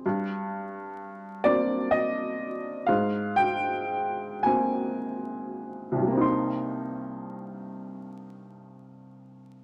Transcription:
<<
  \new Staff \with { instrumentName = "Upright piano" } { \time 6/8 \key c \minor \tempo 4. = 36 r4. d''8 ees''4 | f''8 g''4 aes''4. | <c, g, g bes c' ees' c'''>2. | }
  \new Staff \with { instrumentName = "Upright piano" } { \time 6/8 \key c \minor g,4. <bes c'>4. | aes,4. <bes c'>4. | r2. | }
>>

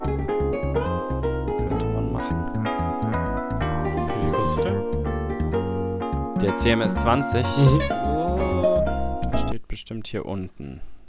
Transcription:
<<
  \new Staff \with { instrumentName = "Nylon-string guitar" } { \time 4/4 \key ges \lydian \tempo 4 = 126 aes'16 g'16 aes'8 des''8 c''4 bes'8 aes'8 a'8~ | a'4 r2. | g'16 f'16 g'8 c''8 bes'4 a'8 g'8 bes'8~ | bes'4 r2. |
c''16 des''16 f''4 des''8 ees''8 f''4 e''8 | }
  \new Staff \with { instrumentName = "Tine electric piano" } { \time 4/4 \key ges \lydian << { r1 | r2 r8 ees''8 e''8 g''8 | r1 | r2. f''8 des''8 |
r1 | } \\ { r8 <c' ees' f' aes'>4 <c' ees' f' aes'>4 <c' ees' f' bes'>4 <b cis' e' a'>8~ | <b cis' e' a'>8 <b cis' e' b'>4 <b cis' e' gis'>4 <b cis' e' b'>4 <bes d' f' g'>8~ | <bes d' f' g'>8 <bes d' f' g'>4 <bes d' f' bes'>4 <bes d' f' g'>4 <bes des' f' aes'>8~ | <bes des' f' aes'>8 <bes des' f' aes'>4 <bes des' f' bes'>4 <bes des' f' bes'>4 <bes des' f' bes'>8 |
r8 <c' ees' f' aes'>4 <c' ees' f' aes'>4 <c' ees' f' bes'>4 <b cis' e' gis'>8 | } >> }
  \new Staff \with { instrumentName = "Fretless electric bass" } { \clef bass \time 4/4 \key ges \lydian des,8 r16 des,16 r16 des,8 f,16 r16 c,4 bes,,16 a,,8~ | a,,8. e,16 r16 a,16 r16 e,16 r16 a,16 e,16 gis,,16 r16 a,,16 ees,8~ | ees,8. ees,16 r16 ees,8 g,16 r16 d,4 ees,16 ges,8~ | ges,8. des,16 r16 ges16 r16 des,16 r16 ges16 des,16 f,16 r16 ges,8 r16 |
des,8 r16 des,16 r16 des,8 f,16 r16 c,4 bes,,16 a,,8 | }
>>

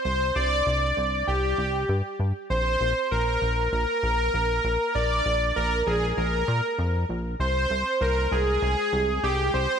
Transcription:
<<
  \new Staff \with { instrumentName = "Supersaw synth" } { \time 4/4 \key bes \mixolydian \tempo 4 = 98 c''8 d''4. g'4. r8 | c''4 bes'4 bes'2 | d''4 bes'8 aes'8 bes'4. r8 | c''4 bes'8 aes'4. g'8 c''8 | }
  \new Staff \with { instrumentName = "Analog synth bass" } { \clef bass \time 4/4 \key bes \mixolydian c,8 c,8 c,8 c,8 c,8 c,8 g,8 g,8 | bes,,8 bes,,8 bes,,8 bes,,8 bes,,8 bes,,8 bes,,8 bes,,8 | bes,,8 bes,,8 bes,,8 bes,,8 bes,,8 bes,8 f,8 bes,,8 | c,8 c,8 c,8 c,8 c,8 c,8 c,8 c,8 | }
>>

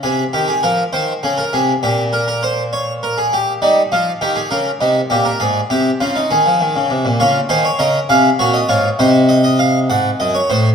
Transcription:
<<
  \new Staff \with { instrumentName = "Harpsichord" } { \time 12/8 \key aes \mixolydian \tempo 4. = 67 << { r1. | r1. | des''8 c''16 des''16 ees''8 f''8 des''16 ees''16 des''8 c''8 ees''16 ees''16 f''8 ges''8 ees''16 des''16 c''8 | } \\ { aes'8 g'16 aes'16 bes'8 c''8 aes'16 bes'16 aes'8 g'8 bes'16 bes'16 c''8 des''8 bes'16 aes'16 g'8 | ees'8 f'8 g'16 aes'16 bes'8 ees'8 g'16 bes'16 aes'8 g'8 f'16 ees'16 aes'4. | f'8 aes'8 bes'8 aes'8 ges'8 f'8 ees'2. | } >> }
  \new Staff \with { instrumentName = "Harpsichord" } { \clef bass \time 12/8 \key aes \mixolydian c8 ees8 f8 ees8 des8 c8 bes,2. | g8 f8 ees8 des8 c8 bes,8 aes,8 c8 des8 ees16 f16 ees16 des16 c16 bes,16 | des8 ees8 des8 c8 bes,8 aes,8 c4. aes,8 ges,8 a,8 | }
>>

